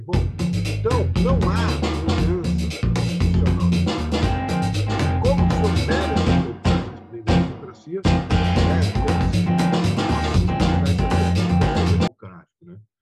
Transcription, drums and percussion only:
0.13 kick medium
0.13 closed hi-hat medium
0.39 closed hi-hat soft
0.39 high conga medium
0.53 closed hi-hat soft
0.65 closed hi-hat medium
0.90 closed hi-hat soft
0.90 high conga medium
1.16 kick medium
1.16 closed hi-hat medium
1.29 kick medium
1.29 high conga medium
1.41 kick medium
1.41 closed hi-hat soft
1.41 high conga medium
1.56 snare soft
1.56 closed hi-hat soft
1.68 closed hi-hat medium
1.68 high conga medium
1.82 snare medium
1.94 closed hi-hat soft
2.08 snare medium
2.18 kick medium
2.18 closed hi-hat medium
2.44 closed hi-hat soft
2.44 high conga medium
2.58 closed hi-hat soft
2.70 closed hi-hat medium
2.83 kick medium
2.95 open hi-hat medium
2.95 high conga medium
3.09 closed hi-hat soft
3.20 kick medium
3.20 closed hi-hat medium
3.34 kick medium
3.46 kick medium
3.46 closed hi-hat soft
3.46 high conga medium
3.60 closed hi-hat soft
3.72 closed hi-hat medium
3.72 high conga medium
3.86 snare medium
3.98 closed hi-hat soft
4.11 snare medium
4.11 closed hi-hat soft
4.23 kick medium
4.23 snare soft
4.23 closed hi-hat medium
4.23 shekere medium
4.48 closed hi-hat soft
4.48 high conga medium
4.48 shekere soft
4.62 closed hi-hat soft
4.73 closed hi-hat medium
4.73 shekere medium
4.88 snare soft
4.99 closed hi-hat soft
4.99 high conga medium
4.99 shekere soft
5.25 kick medium
5.25 closed hi-hat medium
5.25 shekere medium
5.38 kick medium
5.38 high conga medium
5.50 kick medium
5.50 closed hi-hat soft
5.50 high conga medium
5.50 shekere soft
5.64 snare soft
5.64 closed hi-hat soft
5.75 closed hi-hat medium
5.75 high conga medium
5.75 shekere medium
5.90 snare medium
6.01 closed hi-hat soft
6.01 shekere soft
6.15 snare medium
6.26 kick medium
6.26 snare medium
6.26 high conga medium
6.26 shekere medium
6.65 kick medium
6.65 snare medium
6.65 high conga medium
6.65 shekere medium
7.28 kick medium
7.28 snare medium
7.28 high conga medium
7.28 shekere medium
8.05 kick medium
8.05 snare medium
8.05 high conga medium
8.05 shekere medium
8.30 kick medium
8.30 snare soft
8.30 crash medium
8.30 shekere medium
8.44 closed hi-hat soft
8.56 kick medium
8.56 snare medium
8.56 closed hi-hat medium
8.56 high conga medium
8.56 shekere soft
8.69 closed hi-hat soft
8.69 high conga medium
8.81 closed hi-hat medium
8.81 shekere medium
8.95 kick medium
8.95 closed hi-hat soft
9.07 closed hi-hat medium
9.07 high conga medium
9.07 low conga medium
9.07 shekere soft
9.21 kick medium
9.21 closed hi-hat soft
9.33 closed hi-hat medium
9.33 shekere medium
9.47 high conga medium
9.58 closed hi-hat medium
9.58 high conga medium
9.58 shekere soft
9.72 snare medium
9.84 closed hi-hat medium
9.84 high conga medium
9.84 shekere medium
9.96 snare medium
9.96 closed hi-hat soft
10.09 open hi-hat medium
10.09 low conga medium
10.09 shekere soft
10.23 snare soft
10.34 kick medium
10.34 closed hi-hat medium
10.34 shekere medium
10.49 high conga medium
10.49 low conga medium
10.60 kick medium
10.60 snare medium
10.60 closed hi-hat medium
10.60 high conga medium
10.60 shekere soft
10.74 high conga medium
10.85 closed hi-hat medium
10.85 shekere medium
10.98 kick medium
10.98 closed hi-hat soft
11.10 open hi-hat medium
11.10 high conga medium
11.10 low conga medium
11.10 shekere soft
11.23 closed hi-hat soft
11.35 snare soft
11.35 closed hi-hat medium
11.35 shekere medium
11.49 closed hi-hat soft
11.49 high conga medium
11.61 kick medium
11.61 snare soft
11.61 closed hi-hat soft
11.61 high conga medium
11.61 shekere soft
11.74 snare medium
11.74 closed hi-hat soft
11.86 closed hi-hat medium
11.86 high conga medium
11.86 shekere medium
12.00 snare medium

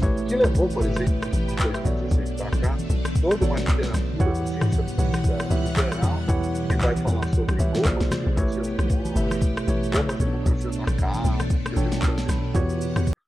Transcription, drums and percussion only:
0.03 kick loud
0.03 low conga medium
0.03 shaker medium
0.17 shaker medium
0.29 shaker medium
0.44 cross-stick medium
0.44 high conga medium
0.44 shaker medium
0.55 kick loud
0.55 shaker medium
0.70 high conga medium
0.70 shaker medium
0.81 low conga medium
0.81 shaker medium
0.96 cross-stick loud
0.96 high conga medium
0.96 shaker medium
1.06 kick loud
1.06 low conga medium
1.06 shaker medium
1.22 cross-stick loud
1.22 shaker medium
1.33 high conga medium
1.33 shaker medium
1.49 shaker medium
1.59 kick loud
1.59 clap loud
1.59 shaker medium
1.74 cross-stick medium
1.74 shaker medium
1.85 high conga medium
1.85 low conga medium
1.85 shaker loud
2.11 kick loud
2.11 low conga medium
2.11 shaker medium
2.26 shaker medium
2.38 shaker medium
2.52 cross-stick medium
2.52 high conga medium
2.52 shaker medium
2.64 kick loud
2.64 shaker medium
2.79 high conga medium
2.79 shaker medium
2.90 low conga medium
2.90 shaker medium
3.05 cross-stick loud
3.05 high conga medium
3.05 shaker medium
3.15 kick loud
3.15 low conga medium
3.15 shaker medium
3.31 cross-stick loud
3.31 shaker medium
3.42 high conga medium
3.42 shaker medium
3.57 snare medium
3.57 shaker medium
3.68 kick loud
3.68 clap loud
3.68 shaker medium
3.83 snare medium
3.83 shaker medium
3.94 cross-stick medium
3.94 snare medium
3.94 high conga medium
3.94 low conga medium
3.94 shaker loud
4.20 kick loud
4.20 low conga medium
4.20 shaker medium
4.35 shaker medium
4.46 shaker medium
4.61 cross-stick loud
4.61 high conga medium
4.61 shaker medium
4.72 kick loud
4.72 shaker medium
4.88 high conga medium
4.88 shaker medium
4.98 low conga medium
4.98 shaker medium
5.13 cross-stick loud
5.13 high conga medium
5.13 shaker medium
5.24 kick loud
5.24 low conga medium
5.24 shaker medium
5.40 cross-stick loud
5.40 shaker medium
5.51 high conga medium
5.51 shaker medium
5.66 shaker medium
5.76 kick loud
5.76 clap loud
5.76 shaker medium
5.92 cross-stick medium
5.92 shaker medium
6.03 high conga medium
6.03 low conga medium
6.03 shaker loud
6.29 kick loud
6.29 low conga medium
6.29 shaker medium
6.43 shaker medium
6.55 shaker medium
6.70 cross-stick medium
6.70 high conga soft
6.70 shaker medium
6.81 kick loud
6.81 clap medium
6.81 shaker medium
6.96 high conga medium
6.96 shaker medium
7.07 low conga medium
7.07 shaker medium
7.22 cross-stick loud
7.22 high conga medium
7.22 shaker medium
7.33 kick loud
7.33 low conga medium
7.33 shaker medium
7.49 cross-stick loud
7.49 shaker soft
7.59 high conga medium
7.59 shaker medium
7.75 snare medium
7.75 shaker medium
7.85 kick loud
7.85 clap loud
7.85 shaker medium
8.00 snare medium
8.00 shaker medium
8.11 cross-stick loud
8.11 snare medium
8.11 high conga medium
8.11 low conga medium
8.11 shaker loud
8.37 kick loud
8.37 low conga medium
8.37 shaker medium
8.52 shaker medium
8.64 shaker medium
8.78 cross-stick medium
8.78 high conga medium
8.78 shaker medium
8.90 kick loud
8.90 shaker medium
9.05 high conga medium
9.05 shaker medium
9.16 low conga medium
9.16 shaker medium
9.31 cross-stick medium
9.31 high conga medium
9.31 shaker medium
9.41 kick loud
9.41 low conga medium
9.41 shaker medium
9.57 cross-stick loud
9.57 shaker soft
9.68 high conga medium
9.68 shaker medium
9.83 shaker medium
9.94 kick loud
9.94 clap loud
9.94 shaker medium
10.09 cross-stick medium
10.09 shaker medium
10.20 high conga medium
10.20 low conga medium
10.20 shaker loud
10.46 kick loud
10.46 low conga medium
10.46 shaker medium
10.61 shaker medium
10.72 shaker medium
10.87 cross-stick loud
10.87 high conga soft
10.87 shaker medium
10.98 kick loud
10.98 shaker medium
11.14 high conga medium
11.14 shaker medium
11.24 low conga medium
11.24 shaker medium
11.40 cross-stick medium
11.40 high conga medium
11.40 shaker medium
11.50 kick loud
11.50 low conga medium
11.50 shaker medium
11.66 cross-stick loud
11.66 shaker soft
11.77 high conga medium
11.77 shaker medium
11.92 snare medium
11.92 shaker medium
12.02 kick loud
12.02 clap loud
12.02 shaker medium
12.18 snare medium
12.18 shaker medium
12.29 cross-stick medium
12.29 snare medium
12.29 high conga medium
12.29 low conga medium
12.29 shaker loud
12.55 kick loud
12.55 low conga medium
12.55 shaker medium
12.69 shaker medium
12.81 shaker medium
12.96 cross-stick loud
12.96 high conga medium
12.96 shaker medium
13.07 kick medium
13.07 shaker medium

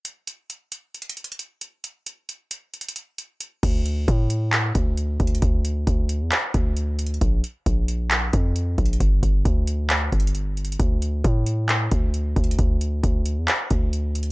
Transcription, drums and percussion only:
0.05 closed hi-hat medium
0.27 closed hi-hat medium
0.50 closed hi-hat medium
0.72 closed hi-hat medium
0.94 closed hi-hat soft
1.02 closed hi-hat medium
1.09 closed hi-hat medium
1.17 closed hi-hat soft
1.24 closed hi-hat medium
1.32 closed hi-hat medium
1.39 closed hi-hat medium
1.61 closed hi-hat medium
1.84 closed hi-hat medium
2.06 closed hi-hat medium
2.29 closed hi-hat medium
2.51 closed hi-hat medium
2.74 closed hi-hat soft
2.81 closed hi-hat medium
2.89 closed hi-hat medium
2.96 closed hi-hat medium
3.18 closed hi-hat medium
3.40 closed hi-hat medium
3.63 kick loud
3.63 closed hi-hat medium
3.63 crash medium
3.86 closed hi-hat medium
4.08 kick medium
4.08 closed hi-hat medium
4.30 closed hi-hat medium
4.53 clap loud
4.53 closed hi-hat medium
4.75 kick loud
4.75 closed hi-hat medium
4.97 closed hi-hat medium
5.20 kick medium
5.20 closed hi-hat soft
5.27 closed hi-hat medium
5.35 closed hi-hat medium
5.42 kick loud
5.42 closed hi-hat medium
5.65 closed hi-hat medium
5.87 kick medium
5.87 closed hi-hat medium
6.09 closed hi-hat medium
6.32 clap loud
6.32 closed hi-hat medium
6.54 kick loud
6.54 closed hi-hat medium
6.77 closed hi-hat medium
6.99 closed hi-hat medium
6.99 open hi-hat medium
7.07 closed hi-hat medium
7.14 closed hi-hat soft
7.21 kick loud
7.21 closed hi-hat medium
7.44 closed hi-hat medium
7.66 kick loud
7.66 closed hi-hat medium
7.88 closed hi-hat medium
8.11 clap loud
8.11 closed hi-hat medium
8.33 kick loud
8.33 closed hi-hat medium
8.56 closed hi-hat medium
8.78 kick loud
8.78 closed hi-hat soft
8.86 closed hi-hat medium
8.93 closed hi-hat medium
9.00 kick loud
9.00 closed hi-hat medium
9.23 kick medium
9.23 closed hi-hat medium
9.45 kick loud
9.45 closed hi-hat medium
9.67 closed hi-hat medium
9.90 clap loud
9.90 closed hi-hat medium
10.12 kick loud
10.12 closed hi-hat soft
10.20 closed hi-hat medium
10.27 closed hi-hat medium
10.35 closed hi-hat medium
10.57 closed hi-hat soft
10.65 closed hi-hat medium
10.72 closed hi-hat medium
10.80 kick loud
10.80 closed hi-hat medium
11.02 closed hi-hat medium
11.24 kick loud
11.24 closed hi-hat medium
11.46 closed hi-hat medium
11.69 clap loud
11.69 closed hi-hat medium
11.91 kick loud
11.91 closed hi-hat medium
12.14 closed hi-hat medium
12.36 kick medium
12.36 closed hi-hat soft
12.44 closed hi-hat medium
12.51 closed hi-hat medium
12.59 kick loud
12.59 closed hi-hat medium
12.81 closed hi-hat medium
13.03 kick loud
13.03 closed hi-hat medium
13.26 closed hi-hat medium
13.48 clap loud
13.48 closed hi-hat medium
13.71 kick loud
13.71 closed hi-hat medium
13.93 closed hi-hat medium
14.15 closed hi-hat medium
14.15 open hi-hat medium
14.23 closed hi-hat medium

